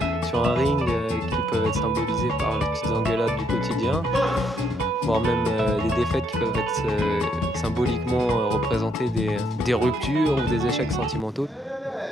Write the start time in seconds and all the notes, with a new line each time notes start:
0.01 E2 C#4 E4 G#4 A4 E5, kick, closed hi-hat, muted conga, maracas
0.13 A4
0.22 A4, muted nylon-string guitar stroke, cross-stick, closed hi-hat, muted conga, low agogo, maracas
0.34 E2 B4, closed hi-hat, maracas
0.44 C#5 E5, kick, closed hi-hat, high conga, maracas
0.55 E2 B4, cross-stick, low agogo
0.65 E4 A4, kick, closed hi-hat, maracas
0.78 A4 D5, closed hi-hat, maracas
0.87 A4 C#5, kick, cross-stick, closed hi-hat, muted conga, high conga, low agogo, maracas
1.09 E2 E4 G#4 A4, closed hi-hat, maracas
1.21 E2 A4, closed hi-hat, high conga, maracas
1.30 B4, kick, cross-stick, closed hi-hat, high conga, low agogo, maracas
1.43 high conga
1.53 F#2 E4 A4 B4, closed hi-hat, low conga, maracas
1.64 C#5, cross-stick, closed hi-hat, low conga, low agogo, maracas
1.74 D2 A3 E4 A4 B4, kick, closed hi-hat, maracas
1.95 A4, cross-stick, closed hi-hat, muted conga, low agogo, maracas
1.99 E4
2.07 A1 B4, closed hi-hat, maracas
2.17 kick, closed hi-hat, high conga, maracas
2.30 D2 C#5, cross-stick, low agogo
2.39 C#5 D5, muted nylon-string guitar stroke, kick, closed hi-hat, maracas
2.43 E4
2.50 B4, closed hi-hat, maracas
2.61 D5, kick, cross-stick, closed hi-hat, muted conga, low agogo, maracas
2.72 A4
2.82 D2 E4 A4 B4, closed hi-hat, high conga, maracas
2.95 A1, closed hi-hat
3.05 C#5 E5, kick, cross-stick, closed hi-hat, muted conga, high conga, low agogo, maracas
3.17 B4
3.27 C#2 E4 A4 D5, closed hi-hat, maracas
3.39 cross-stick, closed hi-hat, low agogo
3.49 B1 F#3 C#4 D4 G#4 B4, kick, closed hi-hat, maracas
3.61 A4
3.71 C#4 D4, cross-stick, closed hi-hat, muted conga, low agogo, maracas
3.83 F#2 B4, closed hi-hat, maracas
3.92 muted clean electric guitar stroke, kick, closed hi-hat, high conga, maracas
4.04 B1 B4, cross-stick, low agogo
4.15 C#4 D4 C#5, kick, closed hi-hat, maracas
4.26 A4, closed hi-hat, maracas
4.37 muted clean electric guitar stroke, kick, cross-stick, closed hi-hat, muted conga, high conga, low agogo, maracas
4.57 B1 C#4 D4 G#4, closed hi-hat, maracas
4.70 F#2, closed hi-hat
4.80 B4, kick, cross-stick, closed hi-hat, low agogo, maracas
5.01 D#2 C#4 D4, closed hi-hat, high conga, low conga, maracas
5.14 C#5, cross-stick, closed hi-hat, low agogo
5.23 E2 B3 E4 A4 B4, kick, closed hi-hat, maracas
5.45 E4 A4, cross-stick, closed hi-hat, low agogo, maracas
5.58 B1 B4 E5, closed hi-hat, maracas
5.67 kick, closed hi-hat, high conga, maracas
5.78 E2 C#5, cross-stick, low agogo
5.89 E4 A4 C#5 E5, kick, closed hi-hat, maracas
6.00 C#5, closed hi-hat, maracas
6.10 kick, cross-stick, closed hi-hat, muted conga, low agogo, maracas
6.24 A4
6.33 E2 E4 A4 B4, closed hi-hat, high conga, maracas
6.44 B1, closed hi-hat
6.54 A4 C#5, kick, cross-stick, closed hi-hat, muted conga, high conga, low agogo, maracas
6.66 B4
6.76 C#2 E4 A4, muted nylon-string guitar stroke, closed hi-hat, maracas
6.88 cross-stick, closed hi-hat, low agogo
6.98 E2 C#4 E4 G#4 A4 B4, kick, closed hi-hat, maracas
7.10 A4
7.20 E4 A4 C#5, cross-stick, closed hi-hat, muted conga, low agogo, maracas
7.33 E2, closed hi-hat, maracas
7.42 C#5, kick, closed hi-hat, high conga, maracas
7.54 E2 A4, cross-stick, low agogo
7.64 E4, muted nylon-string guitar stroke, kick, closed hi-hat, low conga, maracas
7.75 F#4, closed hi-hat, maracas
7.85 E2 B3 E4 G#4, kick, cross-stick, closed hi-hat, muted conga, high conga, low agogo, maracas
8.07 E2 E4 F#4 G#4, closed hi-hat, maracas
8.19 B1 G#4, closed hi-hat, maracas
8.29 B4, kick, cross-stick, closed hi-hat, muted conga, low agogo, maracas
8.50 C#2 E4 G#4 B4, closed hi-hat, high conga, low conga, maracas
8.63 C#5, cross-stick, closed hi-hat, low agogo, maracas
8.72 A1 C#4 E4 A4, kick, closed hi-hat, muted conga, maracas
8.93 E4 A4, cross-stick, closed hi-hat, low agogo, maracas
9.06 A1, closed hi-hat, maracas
9.17 kick, closed hi-hat, high conga, maracas
9.28 cross-stick, low agogo
9.36 A2 E4 A4, closed hi-hat, maracas
9.51 closed hi-hat
9.58 E1 B3 E4 G#4, kick, cross-stick, closed hi-hat, muted conga, low agogo, maracas
9.73 E1 F#4
9.80 E4 G#4, muted nylon-string guitar stroke, closed hi-hat, muted conga, high conga, maracas
9.94 G#4, closed hi-hat, maracas
10.03 C#4, kick, cross-stick, closed hi-hat, high conga, low agogo, maracas
10.15 E4
10.25 C#2 E4 G#4, closed hi-hat, muted conga, maracas
10.37 B4, cross-stick, closed hi-hat, low agogo
10.46 D2 F#3 A3 D4 A4, kick, closed hi-hat, maracas
10.60 F#4
10.68 A3 D4 A4, cross-stick, closed hi-hat, low conga, low agogo, maracas
10.80 D2 E4, closed hi-hat, maracas
10.90 F#4, kick, closed hi-hat, high conga, maracas
11.02 A4, cross-stick, low agogo
11.12 D2 A3 D4 A4, closed hi-hat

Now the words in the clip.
sur un ring euh, qui peuvent être symbolisés par les petites engueulades du quotidien, voire même euh, des défaites qui peuvent être euh, symboliquement euh, représenter des, des ruptures ou des échecs sentimentaux.